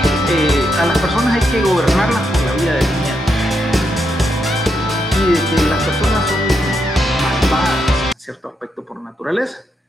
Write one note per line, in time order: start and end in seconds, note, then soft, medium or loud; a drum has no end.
0.00 0.23 G1 medium
0.00 0.73 G2 medium
0.00 0.26 D3 medium
0.00 0.26 G3 medium
0.00 0.26 C4 medium
0.00 kick medium
0.04 0.26 C4 medium
0.04 0.24 D4 medium
0.04 0.28 E5 medium
0.04 snare loud
0.04 closed hi-hat medium
0.04 tambourine medium
0.16 closed hi-hat soft
0.25 0.47 D2 medium
0.25 0.73 G2 medium
0.25 0.48 D3 medium
0.25 0.48 G3 medium
0.25 0.50 C4 medium
0.25 0.49 D4 medium
0.25 closed hi-hat medium
0.25 tambourine soft
0.29 0.51 G5 loud
0.38 closed hi-hat soft
0.49 0.69 G1 medium
0.49 0.73 D3 medium
0.49 0.72 G3 medium
0.49 0.72 C4 medium
0.49 0.71 D4 medium
0.49 0.74 E5 medium
0.49 kick loud
0.49 closed hi-hat medium
0.61 closed hi-hat soft
0.72 0.93 G1 medium
0.72 1.20 G2 medium
0.72 0.94 D3 medium
0.72 0.95 G3 medium
0.72 0.96 C4 medium
0.72 0.96 D4 medium
0.72 1.64 G5 medium
0.72 closed hi-hat medium
0.72 tambourine medium
0.83 closed hi-hat soft
0.95 1.35 D2 medium
0.95 1.40 D3 medium
0.95 1.20 G3 medium
0.95 1.19 C4 medium
0.95 1.18 D4 medium
0.95 1.42 G4 medium
0.95 kick loud
0.95 snare loud
0.95 closed hi-hat loud
0.95 tambourine medium
1.18 1.41 G3 medium
1.18 1.43 C4 medium
1.18 1.41 D4 medium
1.18 closed hi-hat medium
1.18 tambourine medium
1.41 1.62 C2 loud
1.41 1.87 C3 medium
1.41 1.66 G3 medium
1.41 1.66 C4 medium
1.41 1.65 E4 medium
1.41 kick loud
1.41 closed hi-hat loud
1.41 tambourine medium
1.65 1.85 C2 medium
1.65 1.88 G3 medium
1.65 1.90 C4 medium
1.65 1.90 E4 medium
1.65 closed hi-hat medium
1.65 tambourine medium
1.76 closed hi-hat soft
1.87 2.08 C2 medium
1.87 2.13 C3 medium
1.87 2.13 G3 medium
1.87 2.13 C4 medium
1.87 2.12 E4 medium
1.87 kick loud
1.87 snare loud
1.87 closed hi-hat medium
1.87 tambourine medium
2.11 2.31 G2 medium
2.11 2.34 C3 medium
2.11 2.34 G3 medium
2.11 2.35 C4 medium
2.11 2.36 E4 medium
2.11 closed hi-hat medium
2.11 tambourine soft
2.23 closed hi-hat soft
2.34 2.55 C2 loud
2.34 2.60 C3 medium
2.34 2.59 G3 medium
2.34 2.59 C4 medium
2.34 2.58 E4 medium
2.34 kick loud
2.34 closed hi-hat loud
2.47 closed hi-hat soft
2.58 2.78 C2 medium
2.58 2.80 C3 medium
2.58 2.80 G3 medium
2.58 2.81 C4 medium
2.58 2.82 E4 medium
2.58 closed hi-hat medium
2.58 tambourine medium
2.81 3.21 C2 medium
2.81 3.26 C3 medium
2.81 3.06 G3 medium
2.81 3.05 C4 medium
2.81 3.04 E4 medium
2.81 3.27 G4 medium
2.81 kick loud
2.81 snare loud
2.81 closed hi-hat medium
2.81 tambourine medium
2.93 snare soft
2.93 closed hi-hat soft
3.03 3.27 C4 medium
3.03 3.26 E4 medium
3.03 closed hi-hat medium
3.03 tambourine medium
3.07 3.27 G3 medium
3.27 3.47 A1 loud
3.27 3.73 A2 medium
3.27 3.73 E3 medium
3.27 3.53 A3 medium
3.27 3.51 C4 medium
3.27 3.50 E4 loud
3.27 kick loud
3.27 tambourine medium
3.27 crash loud
3.39 closed hi-hat soft
3.51 3.71 A1 medium
3.51 3.74 A3 medium
3.51 3.75 C4 medium
3.51 3.76 E4 medium
3.51 closed hi-hat medium
3.51 tambourine medium
3.73 3.94 A1 medium
3.73 3.98 E3 medium
3.73 3.98 A3 medium
3.73 3.97 C4 medium
3.73 3.97 E4 medium
3.73 kick loud
3.73 snare loud
3.73 closed hi-hat loud
3.73 tambourine medium
3.85 closed hi-hat soft
3.96 4.17 E2 medium
3.96 4.45 A2 medium
3.96 4.19 E3 medium
3.96 4.20 A3 medium
3.96 4.20 C4 medium
3.96 4.22 E4 medium
3.96 closed hi-hat medium
3.96 tambourine soft
4.08 closed hi-hat soft
4.19 4.40 A1 loud
4.19 4.44 E3 medium
4.19 4.44 A3 medium
4.19 4.43 C4 medium
4.19 4.43 E4 medium
4.19 kick loud
4.19 closed hi-hat loud
4.31 closed hi-hat soft
4.43 4.63 A1 medium
4.43 4.91 A2 medium
4.43 4.65 E3 medium
4.43 4.66 A3 medium
4.43 4.67 C4 medium
4.43 4.68 E4 loud
4.43 4.67 G5 medium
4.43 closed hi-hat medium
4.43 tambourine medium
4.55 closed hi-hat soft
4.65 5.06 A1 medium
4.65 5.11 E3 medium
4.65 4.91 A3 medium
4.65 4.90 C4 medium
4.65 4.88 E4 medium
4.65 5.12 A4 medium
4.65 4.90 E5 medium
4.65 kick loud
4.65 snare loud
4.65 closed hi-hat loud
4.65 tambourine medium
4.78 snare soft
4.89 5.12 A3 medium
4.89 5.12 C4 medium
4.89 5.11 E4 medium
4.89 5.13 G5 medium
4.89 snare soft
4.89 closed hi-hat medium
4.89 tambourine medium
5.11 5.32 G1 loud
5.11 5.58 G2 medium
5.11 5.57 D3 medium
5.11 5.37 G3 medium
5.11 5.36 B3 medium
5.11 5.35 D4 medium
5.11 5.36 E5 medium
5.11 kick loud
5.11 closed hi-hat loud
5.11 tambourine medium
5.34 5.55 G1 medium
5.34 5.58 G3 medium
5.34 5.59 B3 medium
5.34 5.59 D4 medium
5.34 5.58 G5 loud
5.34 closed hi-hat medium
5.34 tambourine medium
5.46 closed hi-hat soft
5.57 5.78 G1 medium
5.57 5.83 D3 medium
5.57 5.82 G3 medium
5.57 5.82 B3 medium
5.57 5.81 D4 medium
5.57 5.81 E5 loud
5.57 kick loud
5.57 snare loud
5.57 closed hi-hat loud
5.57 tambourine medium
5.79 6.01 D2 medium
5.79 6.04 G3 medium
5.79 6.04 B3 medium
5.79 6.05 D4 medium
5.79 closed hi-hat medium
5.83 6.29 G2 medium
5.83 6.03 D3 medium
5.83 6.05 G5 medium
5.92 closed hi-hat soft
6.03 6.24 G1 medium
6.03 6.28 D3 medium
6.03 6.28 G3 medium
6.03 6.27 B3 medium
6.03 6.27 D4 medium
6.03 6.28 E5 medium
6.03 kick loud
6.03 closed hi-hat loud
6.03 tambourine soft
6.15 closed hi-hat soft
6.27 6.47 G1 medium
6.27 6.75 G2 medium
6.27 6.49 D3 medium
6.27 6.50 G3 medium
6.27 6.51 B3 medium
6.27 6.51 D4 loud
6.27 6.95 B5 loud
6.27 closed hi-hat medium
6.27 tambourine medium
6.49 6.90 B1 medium
6.49 6.95 D3 medium
6.49 6.74 G3 medium
6.49 6.73 B3 medium
6.49 6.72 D4 medium
6.49 6.96 G4 medium
6.49 kick loud
6.49 snare loud
6.49 closed hi-hat medium
6.49 tambourine loud
6.62 snare soft
6.62 closed hi-hat soft
6.73 6.96 G3 medium
6.73 6.96 B3 medium
6.73 6.95 D4 medium
6.73 closed hi-hat medium
6.94 7.14 C2 medium
6.94 7.19 C3 medium
6.94 7.19 E3 medium
6.94 7.20 G3 medium
6.94 7.20 C4 medium
6.94 7.20 E4 loud
6.94 7.20 G4 loud
6.94 8.13 C5 medium
6.94 7.19 C5 medium
6.94 8.13 E5 medium
6.94 8.13 D6 medium
6.94 kick loud
6.94 crash loud
7.19 7.38 C2 medium
7.19 7.42 C3 medium
7.19 7.42 E3 medium
7.19 7.43 G3 medium
7.19 7.44 C4 medium
7.19 7.44 E4 loud
7.19 7.43 G4 loud
7.19 7.43 D5 medium
7.19 ride medium
7.19 tambourine medium
7.31 snare soft
7.42 7.79 C2 medium
7.42 7.65 C3 loud
7.42 7.64 E3 medium
7.42 7.66 G3 medium
7.42 7.66 C4 medium
7.42 7.67 E4 loud
7.42 7.66 G4 loud
7.42 7.91 E5 loud
7.42 kick loud
7.42 snare loud
7.42 ride loud
7.42 tambourine medium
7.65 7.88 C3 medium
7.65 7.88 E3 medium
7.65 7.89 G3 medium
7.65 7.89 C4 medium
7.65 7.89 E4 medium
7.65 7.90 G4 medium
7.65 ride medium
7.65 tambourine medium
7.88 8.07 C2 loud
7.88 8.11 C3 loud
7.88 8.11 E3 medium
7.88 8.12 G3 medium
7.88 8.12 C4 medium
7.88 8.12 E4 loud
7.88 8.13 G4 medium
7.88 8.12 C5 medium
7.88 kick loud
7.88 ride loud
7.88 tambourine soft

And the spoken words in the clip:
eh, a las personas hay que gobernarlas por la vía del miedo y de que las personas son como malvadas en cierto aspecto por naturaleza.